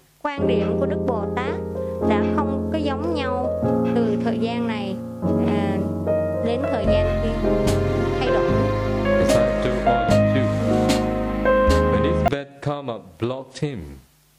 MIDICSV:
0, 0, Header, 1, 5, 480
1, 0, Start_track
1, 0, Key_signature, -4, "minor"
1, 0, Tempo, 808625
1, 232, Time_signature, 4, 2, 24, 8
1, 5029, Tempo, 798935
1, 7317, End_track
2, 0, Start_track
2, 0, Title_t, "Grand piano"
2, 0, Program_c, 0, 0
2, 222, Note_on_c, 0, 41, 37
2, 227, Note_on_c, 0, 53, 36
2, 231, Note_on_c, 0, 56, 36
2, 245, Note_on_c, 0, 63, 37
2, 250, Note_on_c, 0, 67, 43
2, 344, Control_c, 0, 64, 127
2, 715, Note_on_c, 0, 68, 32
2, 876, Note_on_c, 0, 70, 35
2, 1025, Note_off_c, 0, 68, 0
2, 1040, Note_on_c, 0, 72, 36
2, 1129, Note_off_c, 0, 70, 0
2, 1183, Note_off_c, 0, 53, 0
2, 1184, Note_off_c, 0, 41, 0
2, 1190, Note_off_c, 0, 63, 0
2, 1192, Note_on_c, 0, 53, 36
2, 1193, Note_on_c, 0, 41, 37
2, 1194, Note_on_c, 0, 61, 35
2, 1197, Note_on_c, 0, 57, 36
2, 1199, Note_off_c, 0, 56, 0
2, 1199, Note_on_c, 0, 63, 35
2, 1201, Note_on_c, 0, 68, 44
2, 1208, Note_off_c, 0, 67, 0
2, 1208, Control_c, 0, 64, 0
2, 1291, Note_off_c, 0, 72, 0
2, 1301, Control_c, 0, 64, 127
2, 1683, Note_on_c, 0, 69, 32
2, 1801, Note_on_c, 0, 71, 36
2, 1911, Note_off_c, 0, 69, 0
2, 1914, Note_on_c, 0, 73, 37
2, 2008, Note_off_c, 0, 71, 0
2, 2039, Note_on_c, 0, 75, 35
2, 2062, Note_off_c, 0, 73, 0
2, 2148, Note_off_c, 0, 53, 0
2, 2151, Note_off_c, 0, 61, 0
2, 2152, Note_off_c, 0, 68, 0
2, 2152, Note_on_c, 0, 46, 43
2, 2153, Note_off_c, 0, 41, 0
2, 2156, Note_off_c, 0, 57, 0
2, 2156, Note_off_c, 0, 63, 0
2, 2156, Note_on_c, 0, 60, 38
2, 2157, Note_on_c, 0, 53, 39
2, 2160, Note_on_c, 0, 61, 39
2, 2161, Note_on_c, 0, 68, 46
2, 2165, Control_c, 0, 64, 0
2, 2204, Note_off_c, 0, 75, 0
2, 2272, Control_c, 0, 64, 127
2, 3100, Note_on_c, 0, 42, 41
2, 3106, Note_off_c, 0, 46, 0
2, 3108, Note_off_c, 0, 60, 0
2, 3108, Note_on_c, 0, 52, 34
2, 3109, Note_off_c, 0, 53, 0
2, 3110, Note_off_c, 0, 61, 0
2, 3111, Note_off_c, 0, 68, 0
2, 3115, Note_on_c, 0, 58, 34
2, 3118, Control_c, 0, 64, 0
2, 3119, Note_on_c, 0, 51, 38
2, 3130, Note_on_c, 0, 68, 42
2, 3223, Control_c, 0, 64, 127
2, 3601, Note_on_c, 0, 70, 33
2, 3605, Note_on_c, 0, 75, 58
2, 3764, Note_on_c, 0, 72, 36
2, 3904, Note_off_c, 0, 70, 0
2, 3906, Note_off_c, 0, 75, 0
2, 3923, Note_on_c, 0, 73, 40
2, 3939, Note_on_c, 0, 76, 59
2, 4009, Note_off_c, 0, 72, 0
2, 4066, Note_off_c, 0, 42, 0
2, 4070, Note_off_c, 0, 52, 0
2, 4073, Note_off_c, 0, 58, 0
2, 4075, Note_off_c, 0, 51, 0
2, 4077, Control_c, 0, 64, 0
2, 4081, Note_off_c, 0, 68, 0
2, 4081, Note_on_c, 0, 75, 61
2, 4084, Note_off_c, 0, 76, 0
2, 4169, Note_off_c, 0, 73, 0
2, 4171, Control_c, 0, 64, 127
2, 4408, Note_on_c, 0, 56, 43
2, 4416, Note_on_c, 0, 48, 41
2, 4420, Note_on_c, 0, 67, 53
2, 4421, Note_on_c, 0, 63, 41
2, 4864, Note_off_c, 0, 75, 0
2, 4897, Note_on_c, 0, 65, 41
2, 4908, Note_on_c, 0, 72, 65
2, 5354, Note_off_c, 0, 72, 0
2, 5376, Note_on_c, 0, 73, 66
2, 5525, Note_off_c, 0, 73, 0
2, 5525, Note_on_c, 0, 75, 65
2, 5861, Note_off_c, 0, 75, 0
2, 5866, Note_on_c, 0, 77, 71
2, 6000, Note_off_c, 0, 56, 0
2, 6003, Control_c, 0, 64, 0
2, 6004, Note_off_c, 0, 48, 0
2, 6006, Note_off_c, 0, 63, 0
2, 6006, Note_off_c, 0, 67, 0
2, 6009, Note_off_c, 0, 65, 0
2, 6010, Note_off_c, 0, 77, 0
2, 6013, Note_on_c, 0, 75, 69
2, 6127, Control_c, 0, 64, 127
2, 6304, Note_on_c, 0, 58, 43
2, 6325, Note_on_c, 0, 60, 40
2, 6349, Note_on_c, 0, 63, 38
2, 6370, Note_on_c, 0, 66, 47
2, 6820, Note_on_c, 0, 72, 82
2, 6839, Note_off_c, 0, 75, 0
2, 6942, Note_off_c, 0, 60, 0
2, 6951, Note_on_c, 0, 60, 38
2, 6968, Note_on_c, 0, 68, 41
2, 7306, Note_off_c, 0, 72, 0
2, 7317, Note_off_c, 0, 58, 0
2, 7317, Note_off_c, 0, 60, 0
2, 7317, Note_off_c, 0, 63, 0
2, 7317, Note_off_c, 0, 66, 0
2, 7317, Note_off_c, 0, 68, 0
2, 7317, End_track
3, 0, Start_track
3, 0, Title_t, "String section"
3, 0, Program_c, 1, 48
3, 4061, Note_on_c, 1, 65, 57
3, 4063, Note_on_c, 1, 48, 48
3, 4063, Note_on_c, 1, 51, 54
3, 4064, Note_on_c, 1, 56, 49
3, 5973, Note_off_c, 1, 48, 0
3, 5973, Note_off_c, 1, 65, 0
3, 5974, Note_off_c, 1, 56, 0
3, 5995, Note_on_c, 1, 60, 50
3, 6006, Note_on_c, 1, 56, 50
3, 7317, Note_off_c, 1, 51, 0
3, 7317, Note_off_c, 1, 56, 0
3, 7317, Note_off_c, 1, 60, 0
3, 7317, End_track
4, 0, Start_track
4, 0, Title_t, "Upright bass"
4, 0, Program_c, 2, 32
4, 4061, Note_on_c, 2, 29, 71
4, 4523, Note_off_c, 2, 29, 0
4, 4544, Note_on_c, 2, 30, 57
4, 5005, Note_off_c, 2, 30, 0
4, 5035, Note_on_c, 2, 32, 65
4, 5974, Note_off_c, 2, 32, 0
4, 5997, Note_on_c, 2, 32, 73
4, 6932, Note_off_c, 2, 32, 0
4, 6951, Note_on_c, 2, 39, 69
4, 7317, Note_off_c, 2, 39, 0
4, 7317, End_track
5, 0, Start_track
5, 0, Title_t, "Drums"
5, 4075, Note_on_c, 9, 25, 27
5, 4553, Note_on_c, 9, 38, 39
5, 4553, Note_on_c, 9, 44, 41
5, 4612, Note_off_c, 9, 38, 0
5, 4612, Note_off_c, 9, 44, 0
5, 5039, Note_off_c, 9, 25, 0
5, 5039, Note_on_c, 9, 25, 33
5, 5519, Note_on_c, 9, 38, 40
5, 5519, Note_on_c, 9, 44, 51
5, 5579, Note_off_c, 9, 38, 0
5, 5579, Note_off_c, 9, 44, 0
5, 6006, Note_off_c, 9, 25, 0
5, 6006, Note_on_c, 9, 25, 33
5, 6006, Note_on_c, 9, 38, 25
5, 6066, Note_off_c, 9, 38, 0
5, 6480, Note_on_c, 9, 38, 40
5, 6480, Note_on_c, 9, 44, 49
5, 6540, Note_off_c, 9, 38, 0
5, 6540, Note_off_c, 9, 44, 0
5, 6965, Note_off_c, 9, 25, 0
5, 6965, Note_on_c, 9, 25, 29
5, 6965, Note_on_c, 9, 38, 27
5, 7025, Note_off_c, 9, 38, 0
5, 7317, Note_off_c, 9, 25, 0
5, 7317, End_track
0, 0, End_of_file